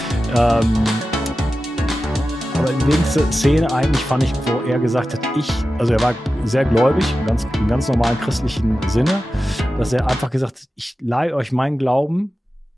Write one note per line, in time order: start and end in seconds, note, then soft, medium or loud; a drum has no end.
0.00 1.37 E3 medium
0.00 0.41 A3 medium
0.00 1.37 A3 medium
0.00 0.41 C#4 medium
0.00 0.62 C#4 loud
0.00 0.41 E4 medium
0.00 0.41 F#4 loud
0.00 3.40 F#4 loud
0.10 0.30 A1 loud
0.10 0.19 E5 loud
0.10 kick medium
0.10 closed hi-hat medium
0.10 tambourine soft
0.24 closed hi-hat soft
0.24 tambourine soft
0.36 0.44 A3 medium
0.36 kick medium
0.36 closed hi-hat medium
0.36 tambourine medium
0.50 0.59 C#2 medium
0.50 0.57 C#4 medium
0.50 closed hi-hat medium
0.50 tambourine soft
0.62 0.70 E4 medium
0.62 kick medium
0.62 closed hi-hat medium
0.62 tambourine medium
0.75 0.84 C#2 medium
0.75 closed hi-hat medium
0.75 tambourine soft
0.87 0.96 A4 loud
0.87 snare loud
0.87 clap loud
0.87 closed hi-hat medium
0.87 tambourine medium
1.01 1.08 C#5 medium
1.01 closed hi-hat medium
1.13 1.32 C#2 loud
1.13 1.31 A3 medium
1.13 1.31 C#4 medium
1.13 1.31 E4 medium
1.13 1.31 A4 loud
1.13 1.21 E5 loud
1.13 open hi-hat medium
1.13 tambourine medium
1.27 closed hi-hat medium
1.38 1.49 D2 loud
1.38 3.42 D3 medium
1.38 1.64 A3 medium
1.38 1.47 A3 medium
1.38 1.65 C#4 medium
1.38 1.65 D4 medium
1.38 2.12 D4 loud
1.38 1.65 F#4 medium
1.38 3.42 C#5 medium
1.38 kick loud
1.38 closed hi-hat medium
1.38 tambourine soft
1.52 closed hi-hat soft
1.64 closed hi-hat medium
1.64 tambourine soft
1.78 1.87 E2 medium
1.78 2.46 A3 medium
1.78 2.46 D4 medium
1.78 2.46 F#4 medium
1.78 2.46 C#5 medium
1.78 kick medium
1.78 closed hi-hat medium
1.78 tambourine soft
1.89 snare medium
1.89 clap loud
1.89 closed hi-hat loud
1.89 tambourine medium
2.04 2.17 D2 loud
2.04 closed hi-hat soft
2.15 2.35 D3 loud
2.15 2.40 D4 loud
2.15 2.24 D5 loud
2.15 kick medium
2.15 closed hi-hat medium
2.15 tambourine soft
2.29 closed hi-hat soft
2.29 tambourine soft
2.41 2.49 A3 medium
2.41 2.65 C#4 loud
2.41 closed hi-hat medium
2.41 tambourine medium
2.55 2.64 E2 loud
2.55 2.62 C#4 medium
2.55 closed hi-hat medium
2.67 2.94 C#4 loud
2.67 2.75 D4 medium
2.67 closed hi-hat medium
2.67 tambourine medium
2.80 2.90 D2 medium
2.80 closed hi-hat medium
2.80 tambourine soft
2.92 3.12 D2 loud
2.92 3.43 A3 loud
2.92 3.01 A4 loud
2.92 snare loud
2.92 clap loud
2.92 closed hi-hat medium
2.92 tambourine medium
3.06 3.13 C#5 medium
3.06 closed hi-hat medium
3.18 3.37 G#1 loud
3.18 3.36 A3 medium
3.18 3.36 C#4 medium
3.18 3.36 D4 medium
3.18 3.36 F#4 medium
3.18 3.26 D5 medium
3.18 kick loud
3.18 open hi-hat medium
3.18 tambourine medium
3.32 closed hi-hat medium
3.44 3.63 A1 loud
3.44 5.47 C#3 medium
3.44 3.70 A3 medium
3.44 3.52 A3 medium
3.44 4.46 A3 medium
3.44 3.70 C#4 medium
3.44 4.22 E4 loud
3.44 3.70 E4 medium
3.44 4.46 G#4 medium
3.44 3.70 G#4 medium
3.44 kick loud
3.44 closed hi-hat medium
3.44 tambourine soft
3.58 closed hi-hat soft
3.69 closed hi-hat medium
3.69 tambourine soft
3.83 3.92 A1 loud
3.83 4.46 A3 medium
3.83 4.45 C#4 medium
3.83 4.45 E4 medium
3.83 4.47 B4 medium
3.83 kick medium
3.83 closed hi-hat medium
3.94 snare medium
3.94 clap loud
3.94 closed hi-hat loud
3.94 tambourine medium
4.09 closed hi-hat medium
4.20 4.40 C#2 medium
4.20 4.48 C#4 loud
4.20 4.29 E5 loud
4.20 kick medium
4.20 closed hi-hat medium
4.20 tambourine soft
4.34 closed hi-hat medium
4.34 tambourine soft
4.46 5.48 B3 medium
4.46 5.09 B3 medium
4.46 4.55 B3 medium
4.46 5.09 C#4 medium
4.46 5.48 E4 medium
4.46 5.23 E4 loud
4.46 5.09 E4 medium
4.46 5.09 G#4 medium
4.60 4.67 C#4 medium
4.72 4.80 E4 medium
4.98 5.06 B4 medium
5.11 5.19 C#5 medium
5.23 5.41 B3 loud
5.23 5.41 C#4 medium
5.23 5.41 E4 medium
5.23 5.41 G#4 loud
5.23 5.32 E5 medium
5.49 5.78 D2 loud
5.49 9.55 D3 medium
5.49 6.18 A3 medium
5.49 9.55 A3 medium
5.49 6.18 D4 medium
5.49 9.55 E4 medium
5.49 6.18 E4 medium
5.49 6.18 A4 loud
5.49 kick loud
5.88 5.97 D2 medium
5.88 kick medium
5.99 snare medium
5.99 clap loud
6.26 6.45 C#2 medium
6.26 kick medium
6.65 6.74 D2 loud
6.77 7.28 A3 medium
6.77 7.29 D4 medium
6.77 7.29 E4 medium
6.77 7.29 A4 medium
6.91 7.00 E2 medium
7.02 7.22 D2 medium
7.02 snare medium
7.02 clap loud
7.28 7.47 C#2 medium
7.28 kick medium
7.54 7.83 D2 loud
7.54 8.23 A3 medium
7.54 8.23 D4 medium
7.54 8.23 E4 medium
7.54 8.23 A4 medium
7.54 kick loud
7.93 8.02 C#2 medium
7.93 kick medium
8.04 snare medium
8.04 clap loud
8.31 8.50 B1 medium
8.31 kick medium
8.57 kick medium
8.70 8.79 C#2 medium
8.82 9.34 A3 medium
8.82 9.34 D4 medium
8.82 9.34 E4 medium
8.82 9.34 A4 medium
8.82 kick medium
8.96 9.05 D2 medium
9.07 snare loud
9.07 clap loud
9.34 9.53 G1 loud
9.59 9.88 G#1 loud
9.59 10.26 B2 medium
9.59 10.26 G#3 medium
9.59 10.26 B3 medium
9.59 10.26 D#4 medium
9.59 10.26 G#4 loud
9.59 kick loud
9.99 10.08 G#1 medium
9.99 kick medium
10.10 snare medium
10.10 clap loud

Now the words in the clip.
Ähm, aber die bewegendste Szene eigentlich fand ich, wo er gesagt hat, ich, also er war sehr gläubig, ganz, im ganz normalen christlichen Sinne, dass er einfach gesagt hat, ich leihe euch meinen Glauben